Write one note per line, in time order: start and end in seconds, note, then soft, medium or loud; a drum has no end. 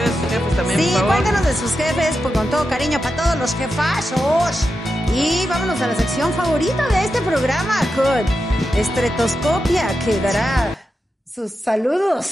0.00 0.51 E2 medium
0.00 0.51 B2 medium
0.00 0.52 E3 medium
0.00 0.52 G#3 medium
0.00 0.51 B3 medium
0.00 0.51 E4 medium
0.00 0.26 G#4 medium
0.00 0.51 B4 medium
0.00 0.30 C#5 medium
0.05 0.28 E1 medium
0.05 0.28 E2 medium
0.05 0.28 B2 medium
0.05 0.29 E3 loud
0.05 0.29 G#3 loud
0.05 0.30 B3 loud
0.05 0.30 E4 loud
0.05 snare loud
0.05 closed hi-hat medium
0.05 tambourine loud
0.29 0.50 E1 medium
0.29 0.51 E2 medium
0.29 0.50 B2 medium
0.29 0.51 E3 medium
0.29 0.51 G#3 medium
0.29 0.51 B3 medium
0.29 0.52 E4 loud
0.29 1.17 F#4 medium
0.29 1.17 B4 medium
0.29 closed hi-hat medium
0.51 0.73 B1 medium
0.51 0.72 B2 loud
0.51 0.73 F#3 loud
0.51 1.43 F#3 medium
0.51 0.73 B3 medium
0.51 1.43 B3 medium
0.51 1.43 D#4 medium
0.51 0.74 D#4 loud
0.51 0.74 F#4 loud
0.51 1.43 B4 medium
0.51 kick medium
0.51 snare medium
0.73 0.96 B1 medium
0.73 0.95 B2 medium
0.73 0.96 F#3 medium
0.73 0.97 B3 medium
0.73 0.97 D#4 medium
0.73 0.98 F#4 medium
0.73 high tom medium
0.96 1.19 B1 medium
0.96 1.18 B2 medium
0.96 1.18 F#3 loud
0.96 1.19 B3 loud
0.96 1.19 D#4 loud
0.96 1.20 F#4 loud
0.96 mid tom medium
1.09 mid tom medium
1.19 1.41 B1 medium
1.19 1.41 B2 medium
1.19 1.42 F#3 medium
1.19 1.42 B3 medium
1.19 1.42 D#4 medium
1.19 1.42 F#4 loud
1.19 floor tom loud
1.32 floor tom loud
1.42 1.57 E1 medium
1.42 1.64 E2 medium
1.42 1.64 B2 medium
1.42 1.66 E3 medium
1.42 1.66 G#3 loud
1.42 1.66 B3 medium
1.42 1.68 E4 loud
1.42 kick loud
1.42 crash loud
1.65 1.80 E1 medium
1.65 1.86 E2 medium
1.65 1.87 B2 medium
1.65 1.89 E3 medium
1.65 1.88 G#3 medium
1.65 1.88 B3 medium
1.65 1.90 E4 medium
1.65 closed hi-hat medium
1.87 2.03 E1 medium
1.87 2.10 E2 medium
1.87 2.10 B2 medium
1.87 2.12 E3 medium
1.87 2.11 G#3 medium
1.87 2.12 B3 medium
1.87 2.13 E4 medium
1.87 2.12 D5 medium
1.87 closed hi-hat medium
2.11 2.25 C#2 medium
2.11 2.32 E2 medium
2.11 2.32 B2 medium
2.11 2.33 E3 medium
2.11 2.34 G#3 medium
2.11 2.34 B3 medium
2.11 2.35 E4 medium
2.11 2.80 B4 medium
2.11 closed hi-hat medium
2.33 2.49 E1 medium
2.33 2.55 E2 medium
2.33 2.56 B2 medium
2.33 2.57 E3 medium
2.33 2.57 G#3 medium
2.33 2.57 B3 medium
2.33 2.58 E4 medium
2.33 kick medium
2.33 snare loud
2.33 closed hi-hat medium
2.33 tambourine loud
2.56 2.71 E1 medium
2.56 2.78 E2 medium
2.56 2.79 B2 medium
2.56 2.79 E3 medium
2.56 2.80 G#3 medium
2.56 2.80 B3 medium
2.56 2.81 E4 medium
2.56 closed hi-hat medium
2.79 2.93 E1 medium
2.79 3.01 E2 medium
2.79 3.01 B2 medium
2.79 3.02 E3 loud
2.79 3.03 G#3 medium
2.79 3.03 B3 medium
2.79 3.04 E4 medium
2.79 3.02 E5 medium
2.79 closed hi-hat medium
3.02 3.17 E1 medium
3.02 3.24 E2 medium
3.02 3.24 B2 medium
3.02 3.24 E3 medium
3.02 3.25 G#3 medium
3.02 3.25 B3 medium
3.02 3.25 E4 medium
3.02 3.92 E5 medium
3.02 closed hi-hat medium
3.24 3.39 A1 medium
3.24 3.47 A2 medium
3.24 3.47 E3 medium
3.24 3.48 A3 medium
3.24 3.48 C#4 medium
3.24 3.49 E4 loud
3.24 kick medium
3.24 closed hi-hat medium
3.48 3.62 A1 medium
3.48 3.69 A2 medium
3.48 3.69 E3 medium
3.48 3.70 A3 medium
3.48 3.71 C#4 medium
3.48 3.71 E4 medium
3.48 closed hi-hat medium
3.70 3.99 A1 medium
3.70 3.92 A2 medium
3.70 3.92 E3 medium
3.70 3.93 A3 medium
3.70 3.93 C#4 medium
3.70 3.94 E4 medium
3.70 closed hi-hat medium
3.93 4.15 A2 medium
3.93 4.16 E3 medium
3.93 4.16 A3 medium
3.93 4.17 C#4 medium
3.93 4.17 E4 medium
3.93 closed hi-hat medium
4.16 4.31 E2 medium
4.16 4.37 A2 medium
4.16 4.38 E3 medium
4.16 4.39 A3 medium
4.16 4.39 C#4 medium
4.16 4.40 E4 medium
4.16 snare loud
4.16 closed hi-hat medium
4.16 tambourine loud
4.38 4.53 A1 medium
4.38 4.61 A2 medium
4.38 4.61 E3 medium
4.38 4.62 A3 medium
4.38 4.63 C#4 medium
4.38 4.63 E4 medium
4.38 closed hi-hat medium
4.62 4.76 A1 medium
4.62 4.83 A2 medium
4.62 4.83 E3 medium
4.62 4.84 A3 medium
4.62 4.85 C#4 loud
4.62 4.85 E4 medium
4.62 kick medium
4.62 closed hi-hat medium
4.84 5.08 A1 medium
4.84 5.06 A2 medium
4.84 5.07 E3 medium
4.84 5.07 A3 medium
4.84 5.07 C#4 medium
4.84 5.07 E4 medium
4.84 5.52 F#5 medium
4.84 closed hi-hat medium
5.07 5.22 B1 loud
5.07 5.29 B2 medium
5.07 5.29 F#3 loud
5.07 5.30 B3 medium
5.07 5.31 D#4 loud
5.07 5.31 F#4 medium
5.07 kick loud
5.07 closed hi-hat medium
5.30 5.45 B1 medium
5.30 5.52 B2 medium
5.30 5.53 F#3 medium
5.30 5.54 B3 medium
5.30 5.54 D#4 medium
5.30 5.54 F#4 medium
5.30 closed hi-hat medium
5.53 5.68 B1 medium
5.53 5.75 B2 medium
5.53 5.75 F#3 medium
5.53 5.76 B3 medium
5.53 5.76 D#4 medium
5.53 5.77 F#4 medium
5.53 5.77 F#5 medium
5.53 closed hi-hat medium
5.76 5.91 A2 medium
5.76 5.97 B2 medium
5.76 5.98 F#3 medium
5.76 5.98 B3 medium
5.76 5.99 D#4 loud
5.76 6.00 F#4 medium
5.76 6.00 D#5 medium
5.76 closed hi-hat medium
5.98 6.13 B1 medium
5.98 6.20 B2 medium
5.98 6.21 F#3 medium
5.98 6.21 B3 medium
5.98 6.22 D#4 medium
5.98 6.22 F#4 medium
5.98 7.33 D#5 medium
5.98 kick medium
5.98 snare loud
5.98 closed hi-hat medium
5.98 tambourine loud
6.21 6.37 B1 medium
6.21 6.43 B2 medium
6.21 6.44 F#3 medium
6.21 6.44 B3 medium
6.21 6.45 D#4 medium
6.21 6.45 F#4 medium
6.21 closed hi-hat medium
6.44 6.59 B1 medium
6.44 6.66 B2 medium
6.44 6.66 F#3 loud
6.44 6.67 B3 loud
6.44 6.67 D#4 loud
6.44 6.68 F#4 loud
6.44 closed hi-hat medium
6.67 6.81 B1 medium
6.67 6.89 B2 medium
6.67 6.89 F#3 medium
6.67 6.90 B3 medium
6.67 6.90 D#4 medium
6.67 6.90 F#4 loud
6.67 closed hi-hat medium
6.89 7.04 A1 medium
6.89 7.11 A2 medium
6.89 7.13 E3 medium
6.89 7.13 A3 medium
6.89 7.13 C#4 medium
6.89 7.14 E4 loud
6.89 kick medium
6.89 closed hi-hat medium
7.13 7.27 A1 medium
7.13 7.33 A2 medium
7.13 7.35 E3 medium
7.13 7.35 A3 medium
7.13 7.35 C#4 medium
7.13 7.36 E4 medium
7.13 closed hi-hat medium
7.35 7.64 A1 medium
7.35 7.57 A2 medium
7.35 7.58 E3 medium
7.35 7.58 A3 medium
7.35 7.58 C#4 medium
7.35 7.60 E4 medium
7.35 closed hi-hat medium
7.58 7.80 A2 medium
7.58 7.81 E3 medium
7.58 7.81 A3 medium
7.58 7.82 C#4 medium
7.58 7.83 E4 loud
7.58 closed hi-hat medium
7.81 7.95 E2 medium
7.81 8.03 A2 medium
7.81 8.04 E3 medium
7.81 8.04 A3 medium
7.81 8.05 C#4 medium
7.81 8.06 E4 medium
7.81 8.05 E5 loud
7.81 snare loud
7.81 closed hi-hat medium
7.81 tambourine loud
8.04 8.19 A1 medium
8.04 8.27 A2 medium
8.04 8.28 E3 medium
8.04 8.28 A3 medium
8.04 8.29 C#4 medium
8.04 8.30 E4 medium
8.04 8.28 F#5 medium
8.04 closed hi-hat medium
8.27 8.41 A1 medium
8.27 8.48 A2 medium
8.27 8.50 E3 medium
8.27 8.50 A3 medium
8.27 8.51 C#4 loud
8.27 8.52 E4 loud
8.27 8.51 E5 medium
8.27 kick medium
8.27 closed hi-hat medium
8.42 8.63 A3 medium
8.42 8.65 B3 medium
8.48 8.64 A1 medium
8.48 8.72 A2 medium
8.48 8.74 E3 medium
8.48 8.72 A3 medium
8.48 8.66 C4 medium
8.48 8.73 C#4 medium
8.48 8.68 D4 medium
8.48 8.76 E4 medium
8.48 kick medium
8.52 8.69 E4 medium
8.52 8.70 F4 medium
8.52 8.74 E5 medium
8.59 8.72 G4 medium
8.59 8.73 A4 medium
8.59 snare medium
8.65 8.71 B4 medium
8.65 8.76 C5 medium
8.70 8.87 E1 medium
8.70 8.94 E2 medium
8.70 8.95 B2 medium
8.70 10.55 G#3 medium
8.70 10.55 B3 medium
8.70 10.54 E4 medium
8.70 10.54 B4 medium
8.70 8.77 D5 medium
8.70 kick loud
8.70 closed hi-hat loud
8.70 crash medium
8.74 8.97 E3 medium
8.74 8.96 G#3 loud
8.74 8.97 B3 loud
8.74 8.98 E4 loud
8.74 8.97 F#5 medium
8.96 9.10 E1 medium
8.96 9.17 E2 medium
8.96 9.18 B2 medium
8.96 9.20 E3 medium
8.96 9.19 G#3 medium
8.96 9.20 B3 medium
8.96 9.21 E4 loud
8.96 9.20 E5 medium
8.96 closed hi-hat medium
9.18 9.33 E1 medium
9.18 9.41 E2 medium
9.18 9.41 B2 medium
9.18 9.42 E3 medium
9.18 9.42 G#3 medium
9.18 9.43 B3 medium
9.18 9.44 E4 medium
9.18 9.42 E5 medium
9.18 closed hi-hat medium
9.41 9.56 C#2 medium
9.41 9.64 E2 medium
9.41 9.65 B2 loud
9.41 9.65 E3 loud
9.41 9.65 G#3 medium
9.41 9.66 B3 loud
9.41 9.66 E4 loud
9.41 9.65 F#5 medium
9.41 closed hi-hat medium
9.65 9.79 E1 medium
9.65 9.86 E2 medium
9.65 9.87 B2 medium
9.65 9.87 E3 medium
9.65 9.88 G#3 medium
9.65 9.88 B3 medium
9.65 9.89 E4 medium
9.65 9.88 E5 medium
9.65 kick medium
9.65 snare loud
9.65 closed hi-hat medium
9.65 tambourine loud
9.87 10.02 E1 medium
9.87 10.09 E2 medium
9.87 10.10 B2 medium
9.87 10.11 E3 medium
9.87 10.11 G#3 medium
9.87 10.12 B3 medium
9.87 10.12 E4 medium
9.87 10.74 E5 loud
9.87 closed hi-hat medium
10.11 10.25 E1 loud
10.11 10.33 E2 loud
10.11 10.34 B2 medium
10.11 10.34 E3 medium
10.11 10.35 G#3 medium
10.11 10.35 B3 loud
10.11 10.36 E4 medium
10.11 closed hi-hat medium
10.33 10.47 B1 medium
10.33 10.55 E2 medium
10.33 10.56 B2 medium
10.33 10.56 E3 medium
10.33 10.56 G#3 loud
10.33 10.57 B3 medium
10.33 10.57 E4 medium
10.33 snare soft
10.33 closed hi-hat medium
10.56 10.71 A1 medium
10.56 10.74 A2 medium
10.56 10.74 E3 loud
10.56 10.74 A3 medium
10.56 10.74 C#4 medium
10.56 10.74 E4 medium
10.56 10.74 E4 loud
10.56 10.74 C#5 medium
10.56 kick medium
10.56 closed hi-hat loud